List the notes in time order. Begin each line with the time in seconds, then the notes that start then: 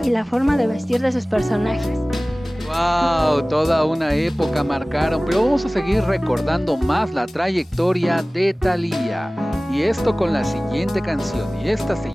0.02 F2, closed hi-hat
0.33 open hi-hat
0.46 F#2 E3 A3 A#3 D4, kick, open hi-hat
0.93 cross-stick, closed hi-hat
1.36 B1 D3 F#3 A3 C#4 F#4, kick, open hi-hat
1.65 E4
1.83 D3 F#3 A3 B3, closed hi-hat
2.10 B3, snare, ride
2.28 F#1
2.44 snare
2.59 snare
2.73 cross-stick, closed hi-hat
3.01 C4
3.18 A1 C3 E3 G3 B3, kick, open hi-hat
3.64 D#2 C3 E3 G3 A3, closed hi-hat
3.95 open hi-hat
4.10 D2, kick, open hi-hat
4.26 snare
4.39 C3 E3 F#3 B3, snare
4.56 cross-stick, closed hi-hat
4.70 E2
4.86 D2
5.00 G1 C#3 F#3 A3 B3 E4, kick, open hi-hat
5.22 F4
5.32 F#4, snare, ride
5.78 G4
5.91 B1 E4, kick, open hi-hat
6.22 D#4
6.36 D4, cross-stick, closed hi-hat
6.67 E4, muted upright bass stroke, open hi-hat
6.81 E2 F#4, kick, open hi-hat
7.28 closed hi-hat
7.58 open hi-hat
7.72 B2, kick, open hi-hat
8.03 D3 F#3 G#3 C#4
8.18 cross-stick, closed hi-hat
8.62 A2 F#4, kick, open hi-hat
8.91 E4, snare, ride
9.37 E3 G#3 B3 C#4
9.52 E2 C#4, kick, open hi-hat
9.97 G#1 E3 G#3 B3 E4, cross-stick, closed hi-hat
10.27 G#3
10.42 A1 E3 G#3 B3 C#4, kick, open hi-hat
10.63 A3
10.71 B3
10.87 G#3, closed hi-hat
11.18 E3 G3 B3 E4, snare, open hi-hat
11.32 A1 A3, kick, open hi-hat
11.79 E3 G3 B3 C#4, cross-stick, closed hi-hat